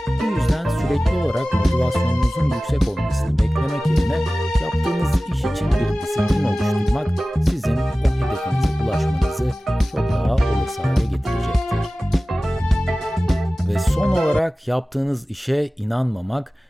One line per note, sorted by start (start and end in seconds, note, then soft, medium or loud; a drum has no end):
0.00 0.54 A#4 medium
0.00 0.54 A#5 medium
0.06 0.16 C2 medium
0.06 muted clean electric guitar stroke medium
0.06 closed hi-hat soft
0.18 0.37 D#4 medium
0.18 0.37 A#4 medium
0.18 0.35 C5 medium
0.18 closed hi-hat soft
0.18 tambourine medium
0.35 0.45 A#1 medium
0.35 0.48 D#4 soft
0.35 0.48 A#4 medium
0.35 0.48 C5 medium
0.35 closed hi-hat soft
0.48 muted clean electric guitar stroke soft
0.48 kick medium
0.48 snare medium
0.48 tambourine medium
0.64 0.74 A1 medium
0.64 0.71 D4 medium
0.64 0.77 D#4 medium
0.64 0.78 A#4 medium
0.64 0.78 C5 medium
0.64 0.71 D5 medium
0.72 0.78 D#4 medium
0.72 0.77 D#5 medium
0.77 0.90 G1 medium
0.77 0.93 D#4 medium
0.77 0.85 F4 medium
0.77 0.93 A#4 medium
0.77 0.93 C5 medium
0.77 0.85 F5 medium
0.77 snare soft
0.77 open hi-hat medium
0.86 0.94 G4 medium
0.86 0.94 G5 medium
0.93 1.07 E1 medium
0.93 1.00 A4 medium
0.93 1.00 A5 medium
0.93 muted clean electric guitar stroke soft
0.93 closed hi-hat soft
1.01 1.07 A#4 medium
1.01 1.07 A#5 medium
1.06 1.28 F1 loud
1.06 1.25 E4 loud
1.06 1.23 A4 medium
1.06 1.22 C5 loud
1.06 3.07 C5 medium
1.06 3.07 C6 loud
1.06 kick loud
1.06 closed hi-hat medium
1.06 tambourine soft
1.22 muted clean electric guitar stroke soft
1.22 closed hi-hat soft
1.36 muted clean electric guitar stroke soft
1.36 closed hi-hat medium
1.36 tambourine soft
1.52 1.62 F2 medium
1.52 1.64 E4 medium
1.52 1.64 A4 medium
1.52 1.63 C5 medium
1.52 closed hi-hat soft
1.65 1.86 E2 loud
1.65 kick loud
1.65 snare loud
1.65 tambourine medium
1.81 muted clean electric guitar stroke soft
1.81 closed hi-hat soft
1.94 2.16 F2 medium
1.94 2.13 E4 medium
1.94 2.11 A4 medium
1.94 2.09 C5 medium
1.94 closed hi-hat medium
1.94 tambourine medium
2.09 muted clean electric guitar stroke soft
2.09 closed hi-hat soft
2.22 kick medium
2.22 closed hi-hat medium
2.22 tambourine medium
2.38 2.49 D2 medium
2.38 muted clean electric guitar stroke medium
2.38 closed hi-hat soft
2.50 2.70 E4 medium
2.50 2.68 A4 medium
2.50 2.68 C5 medium
2.50 closed hi-hat soft
2.50 tambourine soft
2.67 2.78 C2 medium
2.67 muted clean electric guitar stroke soft
2.67 closed hi-hat soft
2.81 muted clean electric guitar stroke soft
2.81 kick loud
2.81 snare medium
2.81 tambourine medium
2.97 3.07 A1 medium
2.97 3.09 E4 medium
2.97 3.09 A4 medium
2.97 3.10 C5 medium
3.10 3.22 C#2 medium
3.10 3.25 E4 medium
3.10 3.25 A4 medium
3.10 3.26 C5 medium
3.10 open hi-hat medium
3.10 tambourine soft
3.26 3.36 D2 medium
3.26 muted clean electric guitar stroke soft
3.26 closed hi-hat soft
3.38 3.60 D#2 loud
3.38 5.34 A#4 medium
3.38 5.34 A#5 loud
3.38 muted clean electric guitar stroke soft
3.38 kick loud
3.38 closed hi-hat medium
3.38 tambourine soft
3.55 3.68 G4 medium
3.55 3.68 A#4 medium
3.55 3.69 D5 medium
3.68 3.84 G4 medium
3.68 3.84 A#4 medium
3.68 3.84 D5 medium
3.68 closed hi-hat medium
3.68 tambourine soft
3.85 3.94 D#3 medium
3.85 muted clean electric guitar stroke soft
3.85 closed hi-hat soft
3.96 4.27 D#2 loud
3.96 kick loud
3.96 snare loud
3.96 tambourine loud
4.13 muted clean electric guitar stroke soft
4.13 closed hi-hat soft
4.25 4.48 F2 medium
4.25 4.45 G4 medium
4.25 4.42 A#4 medium
4.25 4.41 D5 medium
4.25 closed hi-hat medium
4.25 tambourine medium
4.41 muted clean electric guitar stroke soft
4.41 closed hi-hat soft
4.54 muted clean electric guitar stroke soft
4.54 kick loud
4.54 closed hi-hat medium
4.54 tambourine medium
4.72 4.82 D#2 medium
4.72 muted clean electric guitar stroke soft
4.83 5.02 G4 medium
4.83 5.01 A#4 medium
4.83 5.01 D5 medium
4.83 closed hi-hat soft
4.83 tambourine soft
5.00 5.11 D2 medium
5.00 5.13 G4 medium
5.00 5.14 A#4 medium
5.00 5.13 D5 medium
5.00 closed hi-hat soft
5.13 muted clean electric guitar stroke soft
5.13 kick loud
5.13 snare medium
5.13 tambourine medium
5.31 5.40 C2 medium
5.31 muted clean electric guitar stroke soft
5.42 5.55 F#1 medium
5.42 5.51 C4 soft
5.42 5.61 G4 medium
5.42 5.60 A#4 medium
5.42 5.51 C5 medium
5.42 5.59 D5 medium
5.42 open hi-hat medium
5.51 5.59 D4 medium
5.51 5.59 D5 medium
5.59 5.69 G1 medium
5.59 5.66 D#4 medium
5.59 5.71 G4 soft
5.59 5.72 A#4 soft
5.59 5.72 D5 medium
5.59 5.66 D#5 medium
5.59 closed hi-hat soft
5.66 5.72 F4 medium
5.66 5.72 F5 medium
5.71 5.93 G#1 loud
5.71 5.91 G4 medium
5.71 7.44 G#4 medium
5.71 5.89 C5 loud
5.71 5.88 D#5 loud
5.71 7.44 G#5 medium
5.71 kick loud
5.71 closed hi-hat medium
5.71 tambourine soft
5.89 muted clean electric guitar stroke soft
6.01 muted clean electric guitar stroke soft
6.01 closed hi-hat medium
6.01 tambourine soft
6.17 6.28 G#2 medium
6.17 6.30 G4 medium
6.17 6.30 C5 medium
6.17 6.30 D#5 medium
6.17 closed hi-hat soft
6.28 6.52 G2 medium
6.28 kick loud
6.28 snare loud
6.28 tambourine medium
6.47 muted clean electric guitar stroke soft
6.57 6.81 G#2 medium
6.57 6.78 G4 medium
6.57 6.76 C5 medium
6.57 6.75 D#5 medium
6.57 closed hi-hat medium
6.57 tambourine medium
6.74 muted clean electric guitar stroke soft
6.74 closed hi-hat soft
6.86 kick loud
6.86 closed hi-hat medium
6.86 tambourine medium
7.05 7.15 F2 medium
7.05 muted clean electric guitar stroke soft
7.16 7.37 G4 medium
7.16 7.35 C5 medium
7.16 7.34 D#5 medium
7.16 closed hi-hat medium
7.16 tambourine medium
7.33 7.44 D#2 medium
7.33 muted clean electric guitar stroke soft
7.33 closed hi-hat soft
7.46 muted clean electric guitar stroke soft
7.46 kick loud
7.46 snare loud
7.46 tambourine medium
7.64 7.74 D2 medium
7.64 7.75 G4 medium
7.64 7.77 C5 medium
7.64 7.77 D#5 medium
7.76 7.89 C2 medium
7.76 7.92 G4 medium
7.76 10.06 G4 medium
7.76 7.92 A#4 medium
7.76 7.92 D#5 medium
7.76 10.06 G5 medium
7.76 open hi-hat medium
7.92 8.03 B1 medium
7.92 muted clean electric guitar stroke soft
7.92 closed hi-hat soft
8.05 8.27 C2 loud
8.05 muted clean electric guitar stroke soft
8.05 kick loud
8.05 closed hi-hat medium
8.05 tambourine soft
8.21 8.33 G4 medium
8.21 8.34 A#4 medium
8.21 8.35 D#5 medium
8.21 closed hi-hat soft
8.34 8.50 G4 medium
8.34 8.50 A#4 medium
8.34 8.49 D#5 medium
8.34 closed hi-hat medium
8.34 tambourine soft
8.50 8.61 C3 medium
8.50 muted clean electric guitar stroke soft
8.50 closed hi-hat soft
8.63 8.85 D2 medium
8.63 kick loud
8.63 snare loud
8.63 tambourine medium
8.79 muted clean electric guitar stroke soft
8.79 closed hi-hat soft
8.92 9.14 D#2 medium
8.92 9.11 G4 medium
8.92 9.09 A#4 medium
8.92 9.07 D#5 medium
8.92 open hi-hat medium
8.92 tambourine medium
9.08 muted clean electric guitar stroke soft
9.08 closed hi-hat soft
9.21 9.41 G4 medium
9.21 9.38 A#4 medium
9.21 9.37 D#5 medium
9.21 kick loud
9.21 closed hi-hat medium
9.21 tambourine medium
9.37 9.48 C2 medium
9.37 muted clean electric guitar stroke soft
9.37 closed hi-hat soft
9.49 muted clean electric guitar stroke soft
9.49 closed hi-hat medium
9.49 tambourine soft
9.67 9.77 A#1 medium
9.67 9.79 G4 medium
9.67 9.80 A#4 medium
9.67 9.79 D#5 medium
9.67 closed hi-hat soft
9.80 muted clean electric guitar stroke soft
9.80 kick loud
9.80 snare medium
9.80 tambourine medium
9.96 10.06 A1 medium
9.96 10.09 G4 medium
9.96 10.10 A#4 medium
9.96 10.10 D#5 medium
9.96 high tom medium
10.09 10.21 A#1 medium
10.09 10.25 G4 medium
10.09 10.26 A#4 medium
10.09 10.26 D#5 medium
10.09 mid tom medium
10.09 tambourine soft
10.25 10.35 B1 medium
10.25 muted clean electric guitar stroke soft
10.25 floor tom medium
10.38 10.60 C2 loud
10.38 10.58 F4 medium
10.38 10.96 G4 medium
10.38 10.55 A#4 loud
10.38 10.54 D5 loud
10.38 10.96 G5 medium
10.38 kick loud
10.38 crash medium
10.53 muted clean electric guitar stroke soft
10.53 closed hi-hat soft
10.67 muted clean electric guitar stroke soft
10.67 closed hi-hat medium
10.67 tambourine soft
10.84 10.93 C3 medium
10.84 10.96 F4 soft
10.84 10.96 A#4 medium
10.84 10.96 D5 medium
10.84 closed hi-hat soft
10.96 11.18 C2 medium
10.96 muted clean electric guitar stroke soft
10.96 kick loud
10.96 snare loud
10.96 tambourine medium
11.12 muted clean electric guitar stroke soft
11.12 closed hi-hat soft
11.25 11.47 A#1 medium
11.25 11.43 F4 medium
11.25 12.11 F4 medium
11.25 11.41 G4 medium
11.25 11.41 C#5 medium
11.25 12.11 F5 medium
11.25 closed hi-hat medium
11.25 tambourine medium
11.40 11.53 F4 soft
11.40 11.54 G4 medium
11.40 11.54 C#5 medium
11.40 closed hi-hat soft
11.54 muted clean electric guitar stroke soft
11.54 kick loud
11.54 closed hi-hat medium
11.54 tambourine medium
11.71 11.81 A1 medium
11.71 11.83 F4 medium
11.71 11.84 G4 medium
11.71 11.84 C#5 medium
11.82 muted clean electric guitar stroke soft
11.82 closed hi-hat soft
11.82 tambourine medium
11.99 12.10 G1 medium
11.99 muted clean electric guitar stroke medium
11.99 closed hi-hat soft
12.12 muted clean electric guitar stroke soft
12.12 kick loud
12.12 snare loud
12.12 tambourine medium
12.29 12.39 F1 medium
12.29 12.42 F4 medium
12.29 12.41 G4 medium
12.29 12.43 C#5 medium
12.42 12.55 F1 medium
12.42 12.58 G4 medium
12.42 13.56 A4 medium
12.42 12.58 A4 medium
12.42 12.57 E5 medium
12.42 13.56 A5 medium
12.42 open hi-hat medium
12.42 tambourine soft
12.58 12.69 E1 medium
12.58 muted clean electric guitar stroke soft
12.58 closed hi-hat soft
12.71 12.93 F1 loud
12.71 muted clean electric guitar stroke soft
12.71 kick loud
12.71 closed hi-hat medium
12.71 tambourine soft
12.86 13.00 G4 medium
12.86 13.00 A4 medium
12.86 13.01 E5 medium
12.86 closed hi-hat soft
13.01 13.16 G4 medium
13.01 13.16 A4 medium
13.01 13.16 E5 medium
13.01 closed hi-hat medium
13.01 tambourine soft
13.16 13.26 F2 medium
13.16 muted clean electric guitar stroke soft
13.16 closed hi-hat medium
13.28 13.51 E2 loud
13.28 13.48 G4 medium
13.28 13.45 A4 medium
13.28 13.43 E5 loud
13.28 kick loud
13.28 snare loud
13.28 tambourine medium
13.45 muted clean electric guitar stroke soft
13.45 closed hi-hat soft
13.58 13.80 F2 medium
13.58 muted clean electric guitar stroke soft
13.58 closed hi-hat medium
13.58 tambourine medium
13.73 13.88 G4 soft
13.73 13.87 A4 soft
13.73 13.87 E5 medium
13.73 closed hi-hat soft
13.86 13.99 D2 medium
13.86 14.39 C5 loud
13.86 14.39 C6 loud
13.86 kick loud
13.86 closed hi-hat medium
13.86 tambourine medium
14.03 14.13 C2 medium
14.03 muted clean electric guitar stroke medium
14.15 14.35 F4 medium
14.15 14.32 C5 medium
14.15 14.30 E5 medium
14.15 closed hi-hat medium
14.15 tambourine soft
14.32 14.39 A1 medium
14.32 muted clean electric guitar stroke soft
14.32 closed hi-hat soft